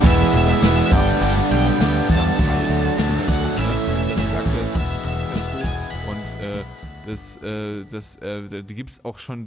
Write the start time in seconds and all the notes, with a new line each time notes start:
0.02 E1 E2 B2 E3 G#3 B3 E4 G#4, kick, closed hi-hat
0.07 E5
0.31 E1 E3 B3 E4 G#4 E5
0.62 E1 E3 G#3 B3 E4 G#4, snare, closed hi-hat
0.91 G1 G2 D3 G3 B3 D4 G4 G5, kick
1.21 G1 G2 D3 G3 B3 D4 G5, closed hi-hat
1.51 B1 G3 B3 D4 G4 G5
1.79 D2 G2 D3 G3 B3 D4 G4, snare, closed hi-hat
2.09 E2 G2 D3 G3 B3 D4 A5, kick
2.38 D2 D3 F#3 A3 D4 F#4, kick, closed hi-hat
2.66 D2 A3 D4 F#4
2.97 D2 D3 F#3 A3 D4 F#4, snare, closed hi-hat
3.27 D2 D3 F#3 A3 D4 F#4 F#5, kick
3.57 A1 A2 E3 A3 C#4 E4 E5, closed hi-hat
3.86 E1 A3 C#4 E4
4.16 F#1 A2 E3 A3 C#4 E4, snare, closed hi-hat
4.44 A1 A2 E3 A3 C#4 E4, kick
4.75 E1 E3 G#3 B3 E4 E5, kick, closed hi-hat
5.05 E1 E5
5.34 E1 E3 G#3 B3 E4, snare, closed hi-hat
5.61 E1 E3 G#3 B3 G#5, kick
5.65 E4
5.90 E1 E3 G#3 B3 B5, closed hi-hat
5.95 E4
6.23 A1
6.52 B1 E3 G#3 B3 E4, snare, closed hi-hat
6.79 E3 G#3 B5, kick
6.83 D2 B3 E4
7.11 G1 G2 D3 G3 B3 D4, kick, closed hi-hat
7.41 G1
7.70 G1 G2 D3 G3 B3 D4, snare, closed hi-hat
7.99 G1 G2 D3 G3 B3 D4, kick
8.30 G1 G2 D3 G3 B3 D4, closed hi-hat
8.59 D2
8.88 E1 G2 D3 G3 B3 D4, kick
9.19 G1 G2 D3 G3 B3 D4, mid tom
9.35 floor tom